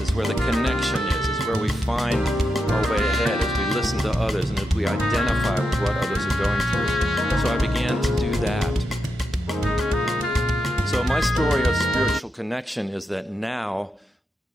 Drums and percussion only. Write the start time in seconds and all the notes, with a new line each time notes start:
0.08 kick, ride
0.25 cross-stick
0.37 ride, low conga
0.52 kick, cross-stick, ride
0.67 kick, ride
0.83 cross-stick
0.95 ride, high conga
1.10 kick, cross-stick, ride
1.24 kick, ride
1.39 cross-stick, high conga
1.53 ride, low conga
1.68 kick, cross-stick, ride, high conga
1.82 kick, ride
1.98 cross-stick
2.11 ride, high conga
2.26 kick, cross-stick, ride
2.40 kick, ride
2.56 cross-stick
2.68 ride, low conga
2.83 kick, cross-stick, ride
2.97 kick, ride
3.14 cross-stick
3.26 ride, high conga
3.41 kick, cross-stick, ride
3.55 kick, ride
3.70 cross-stick, high conga
3.83 ride, low conga
3.98 kick, cross-stick, ride, high conga
4.13 kick, ride
4.29 cross-stick
4.41 ride, high conga
4.57 kick, cross-stick, ride
4.71 kick, ride
4.87 cross-stick
5.00 ride, low conga
5.14 kick, cross-stick, ride
5.28 kick, ride
5.44 cross-stick
5.57 ride, high conga
5.72 kick, cross-stick, ride
5.86 kick, ride
6.02 cross-stick, high conga
6.15 ride, low conga
6.30 kick, cross-stick, ride, high conga
6.44 kick, ride
6.60 cross-stick
6.73 ride, high conga, low conga
6.88 kick, cross-stick, ride
7.01 kick, ride
7.17 cross-stick
7.30 ride, high conga, low conga
7.45 kick, cross-stick, ride
7.60 kick, ride
7.76 cross-stick
7.88 ride, high conga
8.04 kick, cross-stick, ride
8.17 kick, ride, low conga
8.33 cross-stick
8.46 ride, low conga
8.61 kick, cross-stick, ride, high conga
8.76 kick, ride
8.91 cross-stick
9.04 ride, high conga
9.19 kick, cross-stick, ride
9.34 kick, ride
9.49 cross-stick
9.62 ride, low conga
9.78 kick, cross-stick, ride
9.91 kick, ride
10.08 cross-stick
10.20 ride, high conga
10.35 kick, cross-stick, ride
10.49 kick, ride
10.65 cross-stick, high conga
10.78 ride, low conga
10.93 kick, cross-stick, ride, high conga
11.07 kick, ride
11.22 cross-stick
11.36 ride, high conga
11.51 kick, cross-stick, ride
11.65 kick, ride
11.81 cross-stick
11.93 ride, low conga
12.08 kick, cross-stick, ride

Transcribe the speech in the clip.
It's where the connection is. It's where we find our way ahead as we listen to others and as we identify with what others are going through. So I began to do that. So my story of spiritual connection is that now